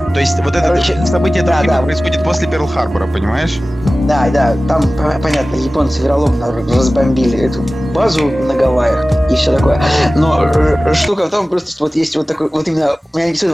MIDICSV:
0, 0, Header, 1, 6, 480
1, 0, Start_track
1, 0, Key_signature, -3, "minor"
1, 0, Tempo, 952381
1, 510, Time_signature, 6, 3, 24, 8
1, 5583, End_track
2, 0, Start_track
2, 0, Title_t, "Soft synth lead"
2, 0, Program_c, 0, 80
2, 40, Note_on_c, 0, 77, 105
2, 526, Note_on_c, 0, 75, 84
2, 534, Note_off_c, 0, 77, 0
2, 1718, Note_off_c, 0, 75, 0
2, 4116, Note_on_c, 0, 72, 84
2, 4356, Note_on_c, 0, 75, 111
2, 4364, Note_off_c, 0, 72, 0
2, 4838, Note_on_c, 0, 78, 105
2, 4846, Note_off_c, 0, 75, 0
2, 5077, Note_on_c, 0, 77, 124
2, 5085, Note_off_c, 0, 78, 0
2, 5553, Note_on_c, 0, 75, 99
2, 5561, Note_off_c, 0, 77, 0
2, 5583, Note_off_c, 0, 75, 0
2, 5583, End_track
3, 0, Start_track
3, 0, Title_t, "Reed electric piano"
3, 0, Program_c, 1, 4
3, 0, Control_c, 1, 64, 127
3, 0, Note_on_c, 1, 49, 50
3, 0, Note_on_c, 1, 51, 57
3, 0, Note_on_c, 1, 58, 46
3, 0, Note_on_c, 1, 61, 46
3, 0, Note_on_c, 1, 63, 61
3, 476, Note_off_c, 1, 51, 0
3, 483, Note_off_c, 1, 49, 0
3, 485, Note_on_c, 1, 51, 58
3, 491, Note_off_c, 1, 58, 0
3, 499, Note_off_c, 1, 61, 0
3, 502, Note_on_c, 1, 54, 47
3, 507, Note_off_c, 1, 63, 0
3, 517, Note_on_c, 1, 58, 48
3, 531, Note_on_c, 1, 61, 52
3, 547, Note_on_c, 1, 65, 57
3, 1918, Note_off_c, 1, 51, 0
3, 1926, Note_off_c, 1, 54, 0
3, 1928, Note_on_c, 1, 50, 51
3, 1933, Note_off_c, 1, 58, 0
3, 1941, Note_off_c, 1, 61, 0
3, 1943, Note_on_c, 1, 55, 58
3, 1948, Note_off_c, 1, 65, 0
3, 1956, Control_c, 1, 64, 0
3, 1958, Note_on_c, 1, 58, 58
3, 1962, Note_on_c, 1, 48, 58
3, 1972, Note_off_c, 1, 50, 0
3, 1974, Note_on_c, 1, 60, 62
3, 1988, Note_on_c, 1, 62, 69
3, 2036, Control_c, 1, 64, 127
3, 3366, Note_off_c, 1, 55, 0
3, 3369, Note_on_c, 1, 50, 46
3, 3374, Note_off_c, 1, 58, 0
3, 3376, Note_off_c, 1, 48, 0
3, 3382, Note_off_c, 1, 60, 0
3, 3382, Note_on_c, 1, 55, 63
3, 3389, Note_off_c, 1, 62, 0
3, 3397, Note_on_c, 1, 58, 64
3, 3400, Note_on_c, 1, 48, 66
3, 3412, Note_off_c, 1, 50, 0
3, 3412, Note_on_c, 1, 60, 59
3, 4806, Note_off_c, 1, 55, 0
3, 4808, Note_on_c, 1, 51, 59
3, 4813, Note_off_c, 1, 58, 0
3, 4815, Note_off_c, 1, 48, 0
3, 4821, Note_off_c, 1, 60, 0
3, 4822, Note_on_c, 1, 49, 55
3, 4838, Control_c, 1, 64, 0
3, 4838, Note_on_c, 1, 58, 50
3, 4854, Note_on_c, 1, 61, 48
3, 4869, Note_on_c, 1, 63, 58
3, 4918, Control_c, 1, 64, 127
3, 5583, Note_off_c, 1, 49, 0
3, 5583, Note_off_c, 1, 51, 0
3, 5583, Note_off_c, 1, 58, 0
3, 5583, Note_off_c, 1, 61, 0
3, 5583, Note_off_c, 1, 63, 0
3, 5583, End_track
4, 0, Start_track
4, 0, Title_t, "Clean electric guitar"
4, 0, Program_c, 2, 27
4, 0, Note_on_c, 2, 51, 64
4, 0, Note_on_c, 2, 54, 47
4, 0, Note_on_c, 2, 65, 56
4, 28, Note_on_c, 2, 61, 51
4, 143, Note_off_c, 2, 54, 0
4, 149, Note_on_c, 2, 54, 47
4, 262, Note_off_c, 2, 61, 0
4, 268, Note_on_c, 2, 61, 50
4, 378, Note_off_c, 2, 54, 0
4, 384, Note_on_c, 2, 54, 50
4, 509, Note_off_c, 2, 65, 0
4, 510, Note_off_c, 2, 51, 0
4, 512, Note_on_c, 2, 51, 68
4, 517, Note_on_c, 2, 65, 65
4, 622, Note_off_c, 2, 54, 0
4, 628, Note_on_c, 2, 54, 51
4, 749, Note_off_c, 2, 61, 0
4, 755, Note_on_c, 2, 61, 48
4, 858, Note_off_c, 2, 54, 0
4, 864, Note_on_c, 2, 54, 52
4, 981, Note_off_c, 2, 61, 0
4, 987, Note_on_c, 2, 61, 52
4, 1102, Note_off_c, 2, 54, 0
4, 1108, Note_on_c, 2, 54, 52
4, 1223, Note_off_c, 2, 65, 0
4, 1224, Note_off_c, 2, 51, 0
4, 1226, Note_on_c, 2, 51, 66
4, 1231, Note_on_c, 2, 65, 51
4, 1341, Note_off_c, 2, 54, 0
4, 1347, Note_on_c, 2, 54, 47
4, 1461, Note_off_c, 2, 61, 0
4, 1467, Note_on_c, 2, 61, 50
4, 1585, Note_off_c, 2, 54, 0
4, 1591, Note_on_c, 2, 54, 52
4, 1707, Note_off_c, 2, 61, 0
4, 1713, Note_on_c, 2, 61, 43
4, 1819, Note_off_c, 2, 54, 0
4, 1825, Note_on_c, 2, 54, 46
4, 1950, Note_off_c, 2, 51, 0
4, 1950, Note_off_c, 2, 65, 0
4, 1952, Note_on_c, 2, 48, 69
4, 1957, Note_on_c, 2, 62, 60
4, 1996, Note_off_c, 2, 54, 0
4, 2000, Note_off_c, 2, 61, 0
4, 2070, Note_on_c, 2, 51, 52
4, 2187, Note_on_c, 2, 58, 46
4, 2314, Note_off_c, 2, 51, 0
4, 2316, Note_on_c, 2, 51, 45
4, 2432, Note_off_c, 2, 58, 0
4, 2434, Note_on_c, 2, 58, 50
4, 2552, Note_off_c, 2, 51, 0
4, 2554, Note_on_c, 2, 51, 52
4, 2666, Note_off_c, 2, 48, 0
4, 2668, Note_off_c, 2, 62, 0
4, 2671, Note_on_c, 2, 48, 65
4, 2675, Note_on_c, 2, 62, 52
4, 2792, Note_off_c, 2, 51, 0
4, 2794, Note_on_c, 2, 51, 48
4, 2911, Note_off_c, 2, 58, 0
4, 2913, Note_on_c, 2, 58, 52
4, 3033, Note_off_c, 2, 51, 0
4, 3035, Note_on_c, 2, 51, 50
4, 3156, Note_off_c, 2, 58, 0
4, 3158, Note_on_c, 2, 58, 49
4, 3270, Note_off_c, 2, 51, 0
4, 3272, Note_on_c, 2, 51, 55
4, 3389, Note_off_c, 2, 48, 0
4, 3392, Note_off_c, 2, 62, 0
4, 3395, Note_on_c, 2, 48, 76
4, 3398, Note_on_c, 2, 62, 58
4, 3511, Note_off_c, 2, 51, 0
4, 3513, Note_on_c, 2, 51, 53
4, 3634, Note_off_c, 2, 58, 0
4, 3636, Note_on_c, 2, 58, 53
4, 3752, Note_off_c, 2, 51, 0
4, 3754, Note_on_c, 2, 51, 50
4, 3884, Note_off_c, 2, 58, 0
4, 3886, Note_on_c, 2, 58, 54
4, 3995, Note_off_c, 2, 51, 0
4, 3997, Note_on_c, 2, 51, 49
4, 4107, Note_off_c, 2, 48, 0
4, 4110, Note_off_c, 2, 62, 0
4, 4113, Note_on_c, 2, 48, 68
4, 4116, Note_on_c, 2, 62, 53
4, 4233, Note_off_c, 2, 51, 0
4, 4235, Note_on_c, 2, 51, 53
4, 4358, Note_off_c, 2, 58, 0
4, 4360, Note_on_c, 2, 58, 55
4, 4471, Note_off_c, 2, 51, 0
4, 4473, Note_on_c, 2, 51, 53
4, 4590, Note_off_c, 2, 58, 0
4, 4592, Note_on_c, 2, 58, 48
4, 4717, Note_off_c, 2, 51, 0
4, 4719, Note_on_c, 2, 51, 51
4, 4831, Note_off_c, 2, 48, 0
4, 4833, Note_off_c, 2, 62, 0
4, 4837, Note_off_c, 2, 51, 0
4, 4837, Note_on_c, 2, 51, 67
4, 4842, Note_on_c, 2, 65, 58
4, 4952, Note_on_c, 2, 54, 54
4, 5074, Note_off_c, 2, 58, 0
4, 5076, Note_on_c, 2, 61, 56
4, 5188, Note_off_c, 2, 54, 0
4, 5194, Note_on_c, 2, 54, 54
4, 5300, Note_off_c, 2, 61, 0
4, 5306, Note_on_c, 2, 61, 53
4, 5425, Note_off_c, 2, 54, 0
4, 5432, Note_on_c, 2, 54, 51
4, 5545, Note_off_c, 2, 65, 0
4, 5547, Note_off_c, 2, 51, 0
4, 5549, Note_on_c, 2, 51, 69
4, 5551, Note_on_c, 2, 65, 58
4, 5583, Note_off_c, 2, 51, 0
4, 5583, Note_off_c, 2, 54, 0
4, 5583, Note_off_c, 2, 61, 0
4, 5583, Note_off_c, 2, 65, 0
4, 5583, End_track
5, 0, Start_track
5, 0, Title_t, "Fingered electric bass"
5, 0, Program_c, 3, 33
5, 36, Note_on_c, 3, 41, 79
5, 253, Note_off_c, 3, 41, 0
5, 277, Note_on_c, 3, 37, 79
5, 515, Note_off_c, 3, 37, 0
5, 515, Note_on_c, 3, 39, 88
5, 1453, Note_off_c, 3, 39, 0
5, 1477, Note_on_c, 3, 39, 74
5, 1693, Note_off_c, 3, 39, 0
5, 1720, Note_on_c, 3, 34, 79
5, 1935, Note_off_c, 3, 34, 0
5, 1956, Note_on_c, 3, 36, 83
5, 2893, Note_off_c, 3, 36, 0
5, 2920, Note_on_c, 3, 38, 73
5, 3160, Note_off_c, 3, 38, 0
5, 3160, Note_on_c, 3, 34, 76
5, 3397, Note_off_c, 3, 34, 0
5, 3397, Note_on_c, 3, 36, 82
5, 4333, Note_off_c, 3, 36, 0
5, 4360, Note_on_c, 3, 36, 78
5, 4599, Note_off_c, 3, 36, 0
5, 4599, Note_on_c, 3, 38, 74
5, 4814, Note_off_c, 3, 38, 0
5, 4835, Note_on_c, 3, 39, 95
5, 5583, Note_off_c, 3, 39, 0
5, 5583, End_track
6, 0, Start_track
6, 0, Title_t, "Drums"
6, 1952, Note_on_c, 9, 36, 98
6, 1954, Note_on_c, 9, 42, 58
6, 2002, Note_off_c, 9, 36, 0
6, 2004, Note_off_c, 9, 42, 0
6, 2429, Note_on_c, 9, 42, 71
6, 2438, Note_on_c, 9, 36, 73
6, 2479, Note_off_c, 9, 42, 0
6, 2489, Note_off_c, 9, 36, 0
6, 2673, Note_on_c, 9, 42, 63
6, 2689, Note_on_c, 9, 26, 93
6, 2724, Note_off_c, 9, 42, 0
6, 2739, Note_off_c, 9, 26, 0
6, 3156, Note_on_c, 9, 36, 76
6, 3158, Note_on_c, 9, 42, 62
6, 3207, Note_off_c, 9, 36, 0
6, 3209, Note_off_c, 9, 42, 0
6, 3393, Note_on_c, 9, 36, 94
6, 3394, Note_on_c, 9, 42, 63
6, 3443, Note_off_c, 9, 36, 0
6, 3444, Note_off_c, 9, 42, 0
6, 3869, Note_on_c, 9, 42, 72
6, 3919, Note_off_c, 9, 42, 0
6, 4109, Note_on_c, 9, 42, 61
6, 4125, Note_on_c, 9, 26, 85
6, 4159, Note_off_c, 9, 42, 0
6, 4175, Note_off_c, 9, 26, 0
6, 4594, Note_on_c, 9, 36, 82
6, 4596, Note_on_c, 9, 42, 62
6, 4645, Note_off_c, 9, 36, 0
6, 4646, Note_off_c, 9, 42, 0
6, 4831, Note_on_c, 9, 36, 98
6, 4833, Note_on_c, 9, 42, 60
6, 4881, Note_off_c, 9, 36, 0
6, 4883, Note_off_c, 9, 42, 0
6, 5309, Note_on_c, 9, 42, 74
6, 5317, Note_on_c, 9, 36, 83
6, 5359, Note_off_c, 9, 42, 0
6, 5367, Note_off_c, 9, 36, 0
6, 5549, Note_on_c, 9, 42, 60
6, 5565, Note_on_c, 9, 26, 82
6, 5583, Note_off_c, 9, 26, 0
6, 5583, Note_off_c, 9, 42, 0
6, 5583, End_track
0, 0, End_of_file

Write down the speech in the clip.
То есть, вот это Короче, событие этого да, фильма да. происходит после Перл-Харбора, понимаешь? Да, да, там, понятно, японцы вероломно разбомбили эту базу на Гавайях и все такое. Но э, штука в том, просто что вот есть вот такой, вот именно, меня интересует